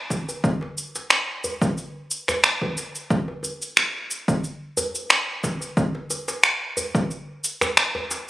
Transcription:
0.10 kick medium
0.10 djembe slap medium
0.10 shaker medium
0.29 djembe tone medium
0.29 shaker soft
0.44 kick loud
0.44 shaker soft
0.61 djembe slap soft
0.61 djembe tone medium
0.78 shaker medium
0.95 djembe slap soft
0.95 shaker soft
1.10 finger snap medium
1.10 shaker soft
1.44 djembe bass medium
1.44 shaker medium
1.62 kick loud
1.62 djembe tone medium
1.62 shaker soft
1.78 shaker soft
2.11 shaker medium
2.28 finger snap soft
2.28 djembe bass medium
2.28 shaker soft
2.44 finger snap loud
2.44 shaker soft
2.62 kick medium
2.62 djembe bass medium
2.77 djembe slap medium
2.77 shaker medium
2.95 shaker soft
3.10 kick loud
3.10 shaker soft
3.28 djembe tone medium
3.43 djembe tone medium
3.43 shaker medium
3.62 shaker soft
3.77 finger snap loud
3.77 shaker soft
4.11 shaker medium
4.28 kick loud
4.28 shaker soft
4.44 shaker soft
4.77 djembe bass medium
4.77 shaker medium
4.95 shaker soft
5.10 finger snap loud
5.10 shaker soft
5.44 kick medium
5.44 djembe slap medium
5.44 shaker medium
5.61 djembe tone medium
5.61 shaker soft
5.77 kick loud
5.77 shaker soft
5.95 djembe slap soft
5.95 djembe tone medium
6.10 djembe tone medium
6.10 shaker medium
6.28 djembe slap medium
6.28 shaker soft
6.43 finger snap loud
6.43 shaker soft
6.77 djembe bass medium
6.77 shaker medium
6.95 kick loud
6.95 djembe tone medium
6.95 shaker soft
7.11 shaker soft
7.44 shaker medium
7.61 finger snap soft
7.61 djembe bass medium
7.61 shaker soft
7.77 finger snap loud
7.77 shaker soft
7.95 djembe bass medium
8.11 djembe slap medium
8.11 shaker medium

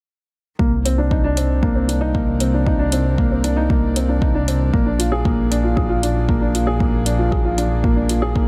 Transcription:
0.59 4.71 C2 medium
0.59 4.73 D#3 medium
0.59 0.72 A#3 medium
0.59 kick medium
0.80 6.39 A#4 medium
0.85 0.93 C4 medium
0.85 closed hi-hat soft
0.98 6.22 C4 medium
0.98 1.06 D4 medium
1.11 1.19 D#4 medium
1.11 kick medium
1.24 1.37 D4 medium
1.37 1.49 C4 medium
1.37 closed hi-hat soft
1.62 1.75 A#3 medium
1.62 8.48 D5 medium
1.62 kick medium
1.75 1.88 C4 medium
1.88 1.96 D4 medium
1.88 closed hi-hat medium
2.01 2.14 D#4 medium
2.14 2.27 A#3 medium
2.14 kick medium
2.40 2.48 C4 medium
2.40 closed hi-hat medium
2.54 2.61 D4 medium
2.67 2.74 D#4 medium
2.67 kick medium
2.79 2.92 D4 medium
2.92 3.05 C4 medium
2.92 closed hi-hat medium
3.18 3.31 A#3 medium
3.18 kick medium
3.31 3.44 C4 medium
3.44 3.51 D4 medium
3.44 closed hi-hat medium
3.56 3.69 D#4 medium
3.70 3.82 A#3 medium
3.70 kick medium
3.96 4.03 C4 medium
3.96 closed hi-hat medium
4.09 4.16 D4 medium
4.22 4.29 D#4 medium
4.22 kick medium
4.35 4.47 D4 medium
4.48 4.60 C4 medium
4.48 closed hi-hat medium
4.73 8.48 A#1 medium
4.73 8.48 F3 medium
4.73 4.86 A#3 medium
4.73 kick medium
4.86 8.48 A#3 medium
4.86 4.98 D4 medium
4.99 5.06 F4 medium
4.99 closed hi-hat medium
5.12 5.24 G#4 medium
5.25 5.38 A#3 medium
5.25 kick loud
5.51 5.58 D4 medium
5.51 closed hi-hat medium
5.63 5.71 F4 medium
5.63 8.48 G#4 medium
5.77 5.84 G#4 medium
5.77 kick medium
5.89 6.02 F4 medium
6.02 6.15 D4 medium
6.02 closed hi-hat medium
6.28 6.41 A#3 medium
6.28 kick medium
6.41 6.54 D4 medium
6.54 6.62 F4 medium
6.54 closed hi-hat medium
6.67 6.80 G#4 medium
6.80 6.92 A#3 medium
6.80 kick medium
7.06 7.13 D4 medium
7.06 closed hi-hat medium
7.18 7.26 F4 medium
7.32 7.39 G#4 medium
7.32 kick medium
7.44 7.57 F4 medium
7.58 7.70 D4 medium
7.58 closed hi-hat medium
7.83 7.96 A#3 medium
7.83 kick medium
7.96 8.09 D4 medium
8.09 8.17 F4 medium
8.09 closed hi-hat medium
8.22 8.35 G#4 medium
8.35 8.48 A#3 medium
8.35 kick medium

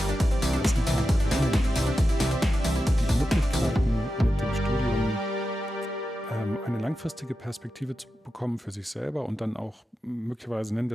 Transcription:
0.00 0.13 G1 loud
0.00 0.16 G3 medium
0.00 0.16 G4 medium
0.00 0.16 A#4 medium
0.00 3.72 D5 medium
0.09 0.20 D4 medium
0.09 closed hi-hat medium
0.09 tambourine soft
0.20 0.25 E3 loud
0.20 3.72 C4 medium
0.20 3.72 G4 medium
0.20 3.72 E5 medium
0.20 kick loud
0.20 closed hi-hat medium
0.20 ride medium
0.20 tambourine soft
0.31 0.39 C4 medium
0.31 closed hi-hat medium
0.42 0.57 C2 loud
0.42 0.53 E3 medium
0.42 open hi-hat loud
0.42 tambourine medium
0.53 0.58 D4 medium
0.53 closed hi-hat medium
0.53 tambourine soft
0.64 0.69 E3 loud
0.64 kick loud
0.64 snare loud
0.64 closed hi-hat loud
0.64 ride medium
0.64 tambourine soft
0.76 0.80 E4 loud
0.76 closed hi-hat medium
0.76 tambourine soft
0.87 1.02 C2 loud
0.87 0.91 E3 loud
0.87 open hi-hat loud
0.87 tambourine medium
0.98 1.05 E3 medium
0.98 closed hi-hat medium
0.98 tambourine soft
1.09 1.13 E3 medium
1.09 kick loud
1.09 closed hi-hat loud
1.09 ride medium
1.09 tambourine soft
1.20 1.27 D4 medium
1.20 closed hi-hat medium
1.20 tambourine soft
1.31 1.46 C2 medium
1.31 1.39 E3 loud
1.31 snare medium
1.31 open hi-hat loud
1.31 tambourine medium
1.42 1.47 E4 medium
1.42 closed hi-hat medium
1.42 tambourine soft
1.53 1.58 E3 medium
1.53 kick loud
1.53 snare loud
1.53 closed hi-hat loud
1.53 ride medium
1.53 tambourine soft
1.64 1.69 C4 loud
1.64 closed hi-hat medium
1.64 tambourine soft
1.76 1.91 C2 loud
1.76 1.86 E3 medium
1.76 open hi-hat loud
1.76 tambourine medium
1.87 1.97 D4 medium
1.87 closed hi-hat medium
1.87 tambourine soft
1.98 2.02 E3 medium
1.98 kick loud
1.98 closed hi-hat loud
1.98 ride medium
1.98 tambourine soft
2.09 2.20 E4 medium
2.09 closed hi-hat medium
2.09 tambourine soft
2.20 2.35 C2 loud
2.20 2.31 E3 medium
2.20 snare medium
2.20 open hi-hat loud
2.20 tambourine medium
2.31 2.36 C4 medium
2.31 closed hi-hat medium
2.31 tambourine soft
2.42 2.47 E3 medium
2.42 kick loud
2.42 snare loud
2.42 closed hi-hat loud
2.42 ride medium
2.42 tambourine soft
2.53 2.61 D4 medium
2.53 closed hi-hat medium
2.53 tambourine soft
2.64 2.79 C2 loud
2.64 2.72 E3 medium
2.64 open hi-hat loud
2.64 tambourine medium
2.76 2.86 E4 medium
2.76 closed hi-hat medium
2.76 tambourine soft
2.87 2.97 E3 medium
2.87 kick loud
2.87 closed hi-hat loud
2.87 ride medium
2.87 tambourine soft
2.98 3.08 C4 medium
2.98 open hi-hat medium
2.98 tambourine soft
3.09 3.24 C2 medium
3.09 3.20 D4 medium
3.09 kick medium
3.09 open hi-hat loud
3.09 tambourine medium
3.20 3.28 G3 medium
3.20 closed hi-hat medium
3.20 tambourine soft
3.31 3.42 C5 medium
3.31 kick loud
3.31 snare loud
3.31 closed hi-hat loud
3.31 ride medium
3.31 tambourine soft
3.42 3.53 D4 medium
3.42 closed hi-hat medium
3.42 tambourine soft
3.53 3.68 C2 medium
3.53 3.61 E3 medium
3.53 open hi-hat loud
3.53 tambourine medium
3.64 3.72 E3 medium
3.64 closed hi-hat medium
3.64 tambourine soft
3.76 3.88 G1 loud
3.76 8.07 G3 medium
3.76 3.88 G3 loud
3.76 8.07 G4 medium
3.76 8.07 A#4 medium
3.76 8.07 D5 medium
3.76 kick loud
4.20 5.05 G1 loud
4.20 4.32 G3 medium
4.20 kick loud

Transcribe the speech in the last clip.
das nochmal erwähnen, die, die Möglichkeiten mit dem Studium ähm, eine langfristige Perspektive zu bekommen für sich selber und dann auch möglicherweise, nennen wir